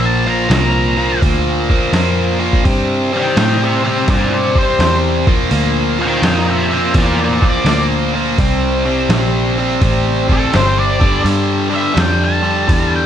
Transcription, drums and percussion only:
0.51 snare, open hi-hat
1.22 kick, open hi-hat
1.70 kick
1.93 snare, open hi-hat
2.53 kick
2.65 kick, open hi-hat
3.37 snare, open hi-hat
4.08 kick, open hi-hat
4.56 kick
4.80 snare, open hi-hat
5.27 kick
5.51 open hi-hat
6.23 snare, open hi-hat
6.94 kick, open hi-hat
7.42 kick
7.66 snare, open hi-hat
8.38 kick, open hi-hat
9.10 snare, open hi-hat
9.82 kick, open hi-hat
10.29 kick
10.53 snare, open hi-hat
11.01 kick
11.26 open hi-hat
11.97 snare, open hi-hat
12.69 kick, open hi-hat

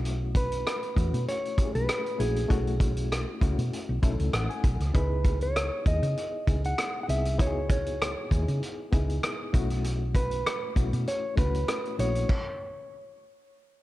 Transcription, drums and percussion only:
0.05 closed hi-hat
0.35 kick, closed hi-hat
0.52 closed hi-hat
0.67 cross-stick, closed hi-hat
0.83 closed hi-hat
0.96 kick, closed hi-hat
1.14 closed hi-hat
1.28 closed hi-hat
1.45 closed hi-hat
1.58 kick, closed hi-hat
1.75 closed hi-hat
1.89 cross-stick, closed hi-hat
2.06 closed hi-hat
2.20 closed hi-hat
2.36 closed hi-hat
2.50 kick, closed hi-hat
2.67 closed hi-hat
2.80 kick, closed hi-hat
2.97 closed hi-hat
3.12 cross-stick, closed hi-hat
3.41 kick, cross-stick, closed hi-hat
3.59 closed hi-hat
3.73 closed hi-hat
4.03 kick, closed hi-hat
4.20 closed hi-hat
4.33 cross-stick, closed hi-hat
4.50 closed hi-hat
4.64 kick, closed hi-hat
4.80 cross-stick, closed hi-hat
4.94 kick, closed hi-hat
5.25 kick, closed hi-hat
5.41 closed hi-hat
5.56 cross-stick, closed hi-hat
5.86 kick, closed hi-hat
6.03 closed hi-hat
6.17 closed hi-hat
6.47 kick, closed hi-hat
6.64 closed hi-hat
6.78 cross-stick, closed hi-hat
7.09 closed hi-hat
7.25 closed hi-hat
7.39 kick, closed hi-hat
7.70 kick, closed hi-hat
7.86 closed hi-hat
8.02 cross-stick, closed hi-hat
8.31 kick, closed hi-hat
8.48 closed hi-hat
8.63 closed hi-hat
8.93 kick, closed hi-hat
9.10 closed hi-hat
9.23 cross-stick, closed hi-hat
9.54 kick, closed hi-hat
9.70 cross-stick, closed hi-hat
9.84 closed hi-hat
10.15 kick, closed hi-hat
10.31 closed hi-hat
10.46 cross-stick, closed hi-hat
10.76 kick, closed hi-hat
10.93 closed hi-hat
11.07 closed hi-hat
11.37 kick, closed hi-hat
11.54 closed hi-hat
11.68 cross-stick, closed hi-hat
11.85 closed hi-hat
11.99 closed hi-hat
12.15 closed hi-hat
12.29 kick, crash

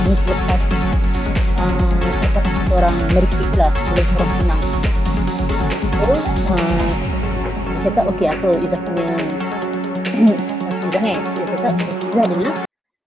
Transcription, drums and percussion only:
0.06 kick, closed hi-hat, ride, tambourine, shaker
0.17 closed hi-hat, ride
0.27 open hi-hat, ride, tambourine, shaker
0.38 closed hi-hat, ride, shaker
0.49 kick, snare, clap, closed hi-hat, ride, tambourine, shaker
0.60 closed hi-hat, ride
0.71 snare, open hi-hat, mid tom, ride, tambourine, shaker
0.82 snare, closed hi-hat, ride, shaker
0.92 kick, closed hi-hat, open hi-hat, ride, shaker
1.04 closed hi-hat, ride
1.13 open hi-hat, ride, tambourine, shaker
1.26 closed hi-hat, ride, shaker
1.35 kick, snare, clap, closed hi-hat, ride, tambourine, shaker
1.47 closed hi-hat, ride
1.57 open hi-hat, mid tom, ride, tambourine, shaker
1.69 closed hi-hat, ride, shaker
1.79 kick, closed hi-hat, ride, tambourine, shaker
1.91 closed hi-hat, ride
2.01 open hi-hat, ride, tambourine, shaker
2.12 snare, closed hi-hat, ride, shaker
2.23 kick, snare, clap, closed hi-hat, ride, tambourine, shaker
2.34 closed hi-hat, ride
2.44 open hi-hat, mid tom, ride, tambourine, shaker
2.56 closed hi-hat, ride, shaker
2.66 kick, closed hi-hat, ride, tambourine, shaker
2.78 closed hi-hat, ride
2.88 open hi-hat, ride, tambourine, shaker
2.99 closed hi-hat, ride, shaker
3.10 kick, snare, clap, closed hi-hat, ride, tambourine, shaker
3.21 closed hi-hat, ride
3.31 open hi-hat, mid tom, ride, tambourine, shaker
3.43 closed hi-hat, ride, shaker
3.53 kick, closed hi-hat, ride, tambourine, shaker
3.65 closed hi-hat, ride
3.75 open hi-hat, ride, tambourine, shaker
3.86 closed hi-hat, ride, shaker
3.97 kick, snare, clap, closed hi-hat, ride, tambourine, shaker
4.08 closed hi-hat, ride
4.18 snare, open hi-hat, mid tom, ride, tambourine, shaker
4.30 snare, closed hi-hat, ride, shaker
4.40 kick, closed hi-hat, open hi-hat, ride, shaker
4.52 closed hi-hat, ride
4.62 open hi-hat, ride, tambourine, shaker
4.73 closed hi-hat, ride, shaker
4.83 kick, snare, clap, closed hi-hat, ride, tambourine, shaker
4.95 closed hi-hat, ride
5.05 open hi-hat, mid tom, ride, tambourine, shaker
5.17 closed hi-hat, ride, shaker
5.27 closed hi-hat, ride, tambourine, shaker
5.39 closed hi-hat, ride
5.49 open hi-hat, ride, tambourine, shaker
5.60 snare, closed hi-hat, mid tom, ride, shaker
5.71 snare, clap, closed hi-hat, ride, tambourine, shaker
5.82 closed hi-hat, ride
5.93 open hi-hat, mid tom, ride, tambourine, shaker
6.03 closed hi-hat, ride, shaker
6.14 closed hi-hat, ride, tambourine, shaker
6.26 closed hi-hat, ride
6.36 open hi-hat, ride, tambourine, shaker
6.47 closed hi-hat, ride, shaker
6.58 snare, clap, closed hi-hat, ride, tambourine, shaker
6.69 closed hi-hat, ride
6.80 open hi-hat, mid tom, ride, tambourine, shaker
6.91 closed hi-hat, ride, shaker
7.01 closed hi-hat
7.13 closed hi-hat
7.23 open hi-hat
7.34 closed hi-hat
7.45 clap, closed hi-hat
7.56 closed hi-hat
7.66 open hi-hat
7.78 closed hi-hat
7.88 closed hi-hat
8.00 closed hi-hat
8.10 open hi-hat
8.21 closed hi-hat
8.32 clap, closed hi-hat
8.43 closed hi-hat
8.53 open hi-hat
8.65 closed hi-hat
8.75 closed hi-hat
8.86 closed hi-hat
8.97 open hi-hat
9.08 closed hi-hat
9.19 clap, closed hi-hat
9.30 closed hi-hat
9.40 open hi-hat
9.52 closed hi-hat
9.62 closed hi-hat
9.73 closed hi-hat
9.84 open hi-hat
9.95 closed hi-hat
10.06 clap, closed hi-hat
10.17 closed hi-hat
10.27 open hi-hat
10.39 closed hi-hat
10.49 closed hi-hat
10.60 closed hi-hat
10.71 open hi-hat
10.82 closed hi-hat
10.93 clap, closed hi-hat
11.04 closed hi-hat
11.14 open hi-hat
11.26 closed hi-hat
11.36 closed hi-hat
11.47 closed hi-hat
11.58 open hi-hat
11.69 closed hi-hat
11.80 clap, closed hi-hat
11.91 closed hi-hat
12.01 open hi-hat
12.12 closed hi-hat
12.23 closed hi-hat
12.34 closed hi-hat
12.45 open hi-hat
12.56 closed hi-hat

